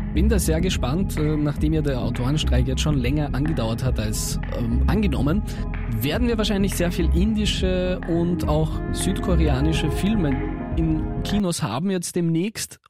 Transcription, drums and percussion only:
0.04 cabasa
0.16 cabasa
0.31 kick, mid tom, cabasa
0.45 cabasa
0.61 cabasa
0.72 kick, cabasa
0.90 cabasa
1.02 cabasa
1.17 finger snap, cabasa
1.30 cabasa
1.46 cabasa
1.58 kick, cabasa
1.75 cabasa
1.87 cabasa
2.04 cabasa
2.15 finger snap, cabasa
2.32 cabasa
2.44 cabasa
2.60 kick, cabasa
2.72 kick, cabasa
2.90 cabasa
3.01 kick, cabasa
3.18 cabasa
3.30 cabasa
3.46 finger snap, cabasa
3.58 mid tom, cabasa
3.75 cabasa
3.86 kick, cabasa
4.04 cabasa
4.15 cabasa
4.32 cabasa
4.43 finger snap, cabasa
4.61 cabasa
4.73 cabasa
4.88 kick, mid tom, cabasa
5.01 cabasa
5.18 cabasa
5.29 kick, cabasa
5.46 cabasa
5.58 cabasa
5.74 finger snap, cabasa
5.87 cabasa
6.03 cabasa
6.15 kick, cabasa
6.32 cabasa
6.44 cabasa
6.61 cabasa
6.72 finger snap, cabasa
6.89 cabasa
7.01 cabasa
7.17 kick, cabasa
7.29 kick, cabasa
7.46 cabasa
7.58 kick, cabasa
7.75 cabasa
7.87 cabasa
8.03 finger snap, cabasa
8.15 mid tom, cabasa
8.32 cabasa
8.43 kick, cabasa
8.61 cabasa
8.72 tabla ge, cabasa
8.89 cabasa
9.01 finger snap, cabasa
9.17 tabla na, cabasa
9.30 cabasa
9.45 kick, mid tom, tabla na, tabla tin, cabasa
9.59 cabasa
9.75 cabasa
9.85 kick, tabla na, tabla ge, cabasa
10.03 tabla tin, cabasa
10.16 cabasa
10.32 finger snap, cabasa
10.44 cabasa
10.60 tabla na, cabasa
10.72 kick, cabasa
10.89 cabasa
11.00 tabla ge, cabasa
11.18 cabasa
11.29 finger snap, cabasa

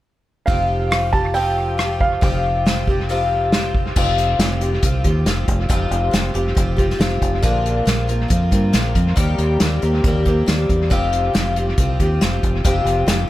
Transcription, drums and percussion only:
0.48 kick, open hi-hat
0.92 cross-stick, open hi-hat
1.13 kick
1.35 open hi-hat
1.79 cross-stick, open hi-hat
2.00 kick
2.22 kick, open hi-hat
2.66 snare, open hi-hat
2.88 kick
3.09 open hi-hat
3.52 snare, open hi-hat
3.75 kick
3.96 kick, crash
4.18 closed hi-hat
4.40 snare, closed hi-hat
4.61 closed hi-hat
4.83 kick, closed hi-hat
5.04 kick, closed hi-hat
5.26 snare, closed hi-hat
5.48 kick, closed hi-hat
5.70 kick, closed hi-hat
5.91 closed hi-hat
6.13 snare, closed hi-hat
6.35 closed hi-hat
6.57 kick, closed hi-hat
6.78 kick, closed hi-hat
6.90 snare
7.00 snare, closed hi-hat
7.22 kick, closed hi-hat
7.43 kick, closed hi-hat
7.66 closed hi-hat
7.87 snare, closed hi-hat
8.09 closed hi-hat
8.30 kick, closed hi-hat
8.52 kick, closed hi-hat
8.73 snare, closed hi-hat
8.95 kick, closed hi-hat
9.17 kick, closed hi-hat
9.38 closed hi-hat
9.60 snare, closed hi-hat
9.82 closed hi-hat
10.04 kick, closed hi-hat
10.25 kick, closed hi-hat
10.48 snare, closed hi-hat
10.69 kick, closed hi-hat
10.91 kick, closed hi-hat
11.13 closed hi-hat
11.35 snare, closed hi-hat
11.56 closed hi-hat
11.78 kick, closed hi-hat
12.00 kick, closed hi-hat
12.21 snare, closed hi-hat
12.43 kick, closed hi-hat
12.65 kick, closed hi-hat
12.86 closed hi-hat
13.08 snare, closed hi-hat

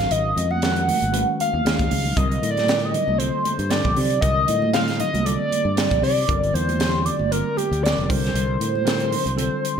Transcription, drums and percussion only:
0.11 closed hi-hat
0.36 closed hi-hat, low conga
0.51 high conga
0.62 snare, closed hi-hat
0.76 closed hi-hat
0.89 open hi-hat, high conga, low conga
1.02 closed hi-hat, high conga
1.14 closed hi-hat
1.40 closed hi-hat, high conga
1.54 high conga
1.66 snare, closed hi-hat, high conga
1.79 kick, closed hi-hat, high conga
1.91 open hi-hat, low conga
2.05 low conga
2.17 kick, closed hi-hat
2.31 closed hi-hat
2.42 closed hi-hat, low conga
2.57 snare, closed hi-hat, high conga
2.68 snare, closed hi-hat
2.94 closed hi-hat, low conga
3.08 high conga
3.20 closed hi-hat
3.45 closed hi-hat, high conga
3.59 closed hi-hat
3.71 snare, closed hi-hat, low conga
3.85 kick
3.96 open hi-hat, low conga
4.11 closed hi-hat
4.22 kick, closed hi-hat
4.48 closed hi-hat, low conga
4.62 high conga
4.74 snare, closed hi-hat
4.88 snare, closed hi-hat
5.00 closed hi-hat, low conga
5.14 closed hi-hat, high conga
5.26 closed hi-hat
5.51 closed hi-hat, high conga
5.77 snare, closed hi-hat, low conga
5.91 kick, closed hi-hat
6.03 open hi-hat, low conga
6.29 kick, closed hi-hat
6.43 closed hi-hat
6.55 closed hi-hat, low conga
6.68 closed hi-hat, high conga
6.80 snare, closed hi-hat
7.06 closed hi-hat, low conga
7.19 high conga
7.32 closed hi-hat
7.57 closed hi-hat, high conga
7.73 closed hi-hat
7.84 snare, closed hi-hat, low conga
8.10 kick, open hi-hat, low conga
8.24 snare, closed hi-hat
8.35 closed hi-hat
8.61 closed hi-hat
8.75 high conga
8.87 snare, closed hi-hat
9.00 closed hi-hat
9.12 open hi-hat, low conga
9.27 closed hi-hat
9.38 closed hi-hat
9.65 closed hi-hat

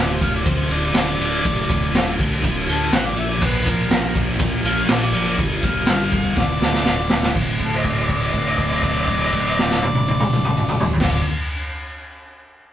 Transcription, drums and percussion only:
0.21 kick, ride
0.46 kick, ride
0.70 ride
0.94 snare, ride
1.21 ride
1.45 kick, ride
1.70 kick, ride
1.95 snare, ride
2.19 kick, ride
2.44 kick, ride
2.69 ride
2.92 snare, ride
3.17 ride
3.41 kick, crash
3.66 kick, ride
3.91 snare, ride
4.15 kick, ride
4.39 kick, ride
4.65 ride
4.88 snare, ride
5.13 ride
5.38 kick, ride
5.63 kick, ride
5.86 snare, ride
6.12 kick, ride
6.37 kick, snare
6.62 snare
6.74 snare
6.85 snare
7.09 snare
7.22 snare
7.35 kick, crash
7.60 kick, crash
7.73 crash
7.84 kick, crash
7.97 crash
8.09 kick, crash
8.21 crash
8.33 kick, crash
8.46 crash
8.58 kick, crash
8.70 crash
8.83 kick, crash
8.96 crash
9.08 kick, crash
9.20 crash
9.33 kick, crash
9.47 crash
9.59 snare
9.71 snare
9.82 high tom
9.94 high tom
10.08 high tom
10.20 mid tom
10.33 mid tom
10.45 mid tom
10.56 mid tom
10.68 mid tom
10.80 floor tom
10.93 floor tom
11.00 kick, snare, crash

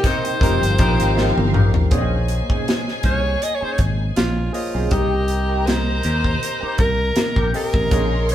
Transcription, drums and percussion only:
0.04 kick, closed hi-hat
0.25 closed hi-hat
0.41 kick, closed hi-hat
0.63 closed hi-hat
0.79 kick, closed hi-hat
1.00 closed hi-hat
1.18 snare
1.38 high tom
1.54 mid tom
1.74 floor tom
1.91 kick, closed hi-hat
2.28 closed hi-hat
2.50 kick
2.68 snare, closed hi-hat
2.88 snare
3.03 kick, closed hi-hat
3.42 closed hi-hat
3.78 kick, closed hi-hat
4.16 snare, closed hi-hat
4.54 open hi-hat
4.91 kick, closed hi-hat
5.28 closed hi-hat
5.67 snare, closed hi-hat
6.03 closed hi-hat
6.24 kick
6.43 closed hi-hat
6.78 kick, closed hi-hat
7.16 snare, closed hi-hat
7.36 kick
7.54 open hi-hat
7.74 kick
7.91 kick, closed hi-hat
8.29 closed hi-hat

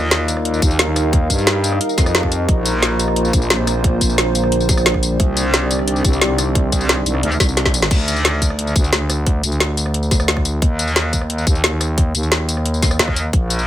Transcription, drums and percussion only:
0.11 snare, closed hi-hat
0.28 closed hi-hat, tambourine
0.37 cross-stick
0.45 closed hi-hat
0.54 tambourine
0.62 kick, closed hi-hat, tambourine
0.71 tambourine
0.79 snare, closed hi-hat
0.96 cross-stick, closed hi-hat, tambourine
1.13 kick, closed hi-hat
1.30 kick, closed hi-hat, tambourine
1.38 tambourine
1.47 snare, closed hi-hat
1.64 closed hi-hat, tambourine
1.72 cross-stick
1.81 closed hi-hat
1.89 tambourine
1.98 kick, snare, closed hi-hat, tambourine
2.06 cross-stick, tambourine
2.15 snare, closed hi-hat
2.23 kick, cross-stick
2.32 closed hi-hat, tambourine
2.49 kick, closed hi-hat
2.66 closed hi-hat, tambourine
2.83 snare, closed hi-hat
2.99 closed hi-hat, tambourine
3.08 cross-stick
3.16 closed hi-hat
3.25 tambourine
3.33 kick, closed hi-hat, tambourine
3.42 tambourine
3.50 snare, closed hi-hat
3.67 cross-stick, closed hi-hat, tambourine
3.84 kick, closed hi-hat
4.01 kick, closed hi-hat, tambourine
4.10 tambourine
4.18 snare, closed hi-hat
4.35 closed hi-hat, tambourine
4.43 cross-stick
4.52 closed hi-hat
4.60 tambourine
4.69 kick, snare, closed hi-hat, tambourine
4.77 cross-stick, tambourine
4.86 snare, closed hi-hat
4.94 kick, cross-stick
5.03 closed hi-hat, tambourine
5.20 kick, closed hi-hat
5.37 closed hi-hat, tambourine
5.54 snare, closed hi-hat
5.71 closed hi-hat, tambourine
5.79 cross-stick
5.88 closed hi-hat
5.96 tambourine
6.04 kick, closed hi-hat, tambourine
6.13 tambourine
6.21 snare, closed hi-hat
6.38 cross-stick, closed hi-hat, tambourine
6.55 kick, closed hi-hat
6.72 kick, closed hi-hat, tambourine
6.81 tambourine
6.89 snare, closed hi-hat
7.06 closed hi-hat, tambourine
7.15 cross-stick
7.23 closed hi-hat
7.32 tambourine
7.40 kick, snare, closed hi-hat, tambourine
7.49 tambourine
7.57 snare, closed hi-hat
7.65 kick, snare
7.74 closed hi-hat, tambourine
7.82 snare
7.91 kick, closed hi-hat, crash
8.08 closed hi-hat, tambourine
8.16 tambourine
8.25 snare, closed hi-hat
8.42 kick, closed hi-hat, tambourine
8.50 cross-stick
8.59 closed hi-hat
8.67 tambourine
8.76 kick, closed hi-hat, tambourine
8.84 tambourine
8.93 snare, closed hi-hat
9.10 cross-stick, closed hi-hat, tambourine
9.26 kick, closed hi-hat
9.43 closed hi-hat, tambourine
9.52 tambourine
9.60 snare, closed hi-hat
9.77 closed hi-hat, tambourine
9.86 cross-stick
9.94 closed hi-hat
10.03 tambourine
10.11 kick, snare, closed hi-hat, tambourine
10.20 cross-stick, tambourine
10.28 snare, closed hi-hat
10.37 kick, cross-stick
10.45 closed hi-hat, tambourine
10.62 kick, closed hi-hat
10.79 closed hi-hat, tambourine
10.88 tambourine
10.96 snare, closed hi-hat
11.13 kick, closed hi-hat, tambourine
11.21 cross-stick
11.30 closed hi-hat
11.38 tambourine
11.47 kick, closed hi-hat, tambourine
11.55 tambourine
11.64 snare, closed hi-hat
11.81 cross-stick, closed hi-hat, tambourine
11.98 kick, closed hi-hat
12.15 closed hi-hat, tambourine
12.23 tambourine
12.32 snare, closed hi-hat
12.49 closed hi-hat, tambourine
12.57 cross-stick
12.66 closed hi-hat
12.74 tambourine
12.82 kick, snare, closed hi-hat, tambourine
12.91 cross-stick, tambourine
12.99 snare, closed hi-hat
13.08 kick, cross-stick
13.16 closed hi-hat, tambourine
13.33 kick, closed hi-hat
13.50 closed hi-hat, tambourine
13.59 tambourine

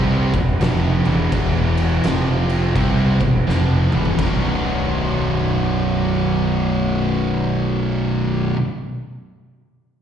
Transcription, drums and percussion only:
0.34 kick, crash
0.61 snare, crash
1.05 crash
1.32 kick, crash
1.77 crash
2.04 snare, crash
2.49 crash
2.76 kick, crash
3.20 kick, crash
3.49 snare
3.92 mid tom
4.05 floor tom
4.19 kick, crash

